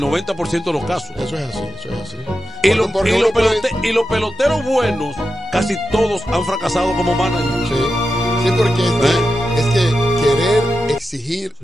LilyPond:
<<
  \new Staff \with { instrumentName = "Violin section" } { \time 6/8 \key bes \phrygian \tempo 4. = 55 aes''4 ges''8 f''8 ees''4 | ges''4 aes''8 bes''8 ces'''8 bes''8 | aes''4 ges''8 f''8 ees''8 ces'''8 | bes''4 f'''8 d'''4 ees'''8 |
d'''4 ees'''8 d'''4 r8 | }
  \new Staff \with { instrumentName = "Violin section" } { \time 6/8 \key bes \phrygian <aes' ces''>8 <aes' ces''>8 <aes' ces''>8 <aes' ces''>8 <aes' ces''>8 <aes' ces''>8 | <bes' des''>8 <bes' des''>8 <bes' des''>8 <bes' ees''>8 <bes' ees''>8 <bes' ees''>8 | <ces'' ees''>8 <ces'' ees''>8 <ces'' ees''>8 <ces'' f''>8 <ces'' f''>8 <ces'' f''>8 | <bes' f''>4. <bes' f''>4. |
<bes' f''>4. <bes' f''>4. | }
  \new Staff \with { instrumentName = "Viola section" } { \time 6/8 \key bes \phrygian << { ees'8 ees'8 ees'8 ees'8 ees'8 ees'8 | ges'8 ges'8 ges'8 ees'8 ees'8 ees'8 | ees'8 ees'8 ees'8 aes'8 aes'8 aes'8 | f'4. f'8. ges'8. |
aes'4. aes'4. | } \\ { ges8 ges8 ges8 ges8 ges8 ges8 | ges8 ges8 ges8 ges8 ges8 ges8 | ces'8 ces'8 ces'8 ces'8 ces'8 ces'8 | d'4. d'4. |
bes4. bes4. | } >> }
  \new Staff \with { instrumentName = "Cello section" } { \clef bass \time 6/8 \key bes \phrygian aes,8 aes,8 aes,8 aes,8 aes,8 aes,8 | ges,8 ges,8 ges,8 ges,8 ges,8 ges,8 | aes,8 aes,8 aes,8 aes,8 aes,8 aes,8 | bes,2.~ |
bes,2. | }
  \new Staff \with { instrumentName = "Double bass section" } { \clef bass \time 6/8 \key bes \phrygian aes,,8 aes,,8 aes,,8 aes,,8 aes,,8 aes,,8 | ges,,8 ges,,8 ges,,8 ges,,8 ges,,8 ges,,8 | aes,,8 aes,,8 aes,,8 aes,,8 aes,,8 aes,,8 | bes,,2.~ |
bes,,2. | }
>>